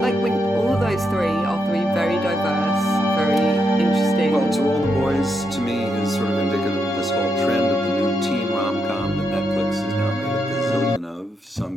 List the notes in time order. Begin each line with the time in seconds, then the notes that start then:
Already playing: G2 A#3 G4 A#4 D5 G5 A5
0.27 A#4
0.67 G1 G2 A#3 D4 D5 G5 A5
1.94 C#5
2.35 D5
3.18 A#4
4.44 A4
4.84 G1 G2 C#4 F4 A#4 C#5 F5 C#6
5.68 G#4 F6
6.51 G4
6.96 C#5 C#6
7.35 F4
8.59 D#4
9.01 G1 G2 D#4 G#4 C#5 F5, reverse cymbal
9.86 G#2
10.27 C3
10.69 A#2 C#4